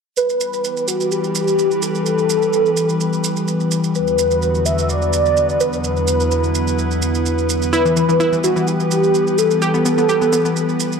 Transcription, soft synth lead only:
0.17 0.89 B4 loud
0.88 1.13 F#4 loud
1.11 1.84 G4 loud
1.82 3.71 A4 loud
3.95 4.67 B4 loud
4.66 4.91 E5 loud
4.89 5.62 D5 loud
5.60 7.02 B4 loud
7.73 8.40 B4 loud
8.44 8.69 F#4 medium
8.67 9.40 G4 loud
9.38 10.99 A4 loud

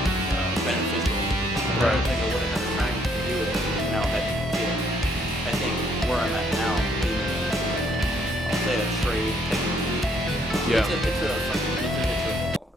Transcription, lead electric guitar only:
2.08 2.31 E5 medium
2.31 2.56 B4 loud
2.57 2.79 A4 medium
2.80 2.87 G4 medium
3.05 3.51 C5 medium
3.53 3.79 B4 medium
3.78 4.74 E5 medium
6.02 6.29 E5 loud
6.26 6.52 B4 medium
6.52 6.79 A4 medium
6.77 7.03 G4 medium
7.01 7.49 C5 medium
7.50 7.77 E5 medium
7.77 8.74 D5 medium
10.04 10.27 E5 medium
10.27 10.34 B4 medium
10.50 10.78 A4 medium
10.76 11.03 G4 medium
11.03 11.52 C5 medium
11.52 11.79 B4 medium
11.77 12.56 E5 medium

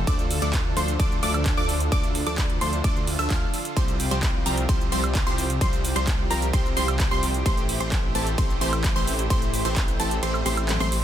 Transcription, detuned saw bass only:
0.07 0.40 D2 medium
0.42 0.74 D2 medium
0.77 0.97 D2 loud
1.00 1.20 D2 loud
1.23 1.55 D2 loud
1.57 1.90 D2 loud
1.92 2.24 D2 loud
2.27 2.59 D2 loud
2.61 2.82 D2 loud
2.84 3.17 D2 loud
3.19 3.28 D2 medium
3.30 3.45 D2 medium
3.77 4.09 C2 loud
4.11 4.44 C2 loud
4.46 4.67 C2 medium
4.69 4.90 C2 loud
4.92 5.24 C2 loud
5.27 5.59 C2 loud
5.61 5.93 C2 loud
5.96 6.28 C2 loud
6.30 6.51 C2 medium
6.53 6.74 C2 loud
6.76 7.09 C2 loud
7.11 7.43 C2 loud
7.46 7.78 A1 loud
7.80 8.13 A1 loud
8.15 8.36 A1 loud
8.38 8.59 A1 loud
8.61 8.93 A1 loud
8.96 9.28 A1 loud
9.30 9.63 A1 loud
9.65 9.97 A1 loud
10.00 10.20 A1 loud
10.23 10.43 A1 medium
10.46 10.78 A1 loud
10.80 11.03 A1 loud

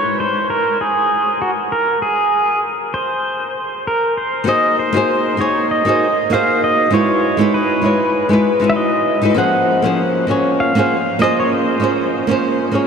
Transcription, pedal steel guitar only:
0.00 0.20 C#5 loud
0.20 0.50 C5 medium
0.50 0.81 A#4 medium
0.81 1.43 G#4 medium
1.42 1.50 F#4 medium
1.72 2.00 A#4 medium
2.02 2.59 G#4 medium
2.94 3.87 C5 medium
3.87 4.18 A#4 medium
4.17 4.45 C5 medium
4.49 4.79 D#5 loud
4.79 5.40 C5 medium
5.41 5.71 C#5 medium
5.71 6.32 D#5 medium
6.33 6.63 F5 medium
6.64 6.91 D#5 medium
6.94 7.56 C#5 medium
7.54 8.73 B4 medium
8.70 8.76 E5 medium
8.76 9.39 D#5 medium
9.38 10.25 F#5 medium
10.60 11.21 F5 loud
11.22 11.37 D#5 loud
11.40 11.51 C#5 medium
11.53 12.70 C5 medium

